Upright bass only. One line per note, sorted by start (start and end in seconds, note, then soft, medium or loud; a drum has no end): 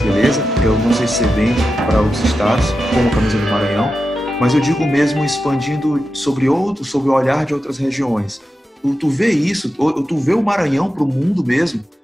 0.10 muted upright bass stroke medium
0.23 0.37 C3 medium
0.43 muted upright bass stroke medium
0.57 0.70 G1 loud
0.77 muted upright bass stroke medium
0.89 1.03 B1 medium
1.10 1.19 G1 loud
1.24 1.38 B1 medium
1.45 1.53 G1 medium
1.57 1.71 D2 loud
1.77 muted upright bass stroke medium
1.90 2.03 G1 loud
2.11 muted upright bass stroke medium
2.23 2.36 D2 medium
2.45 muted upright bass stroke medium
2.58 2.71 B1 loud
2.79 muted upright bass stroke medium
2.92 3.05 E1 medium
3.12 6.49 G1 medium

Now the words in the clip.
beleza? Eu não sei se você vende para outros estados, como Camisa do Maranhão, mas eu digo mesmo expandindo sobre outros, sobre o olhar de outras regiões. Tu, tu vê isso, tu, tu vê o Maranhão para o mundo mesmo.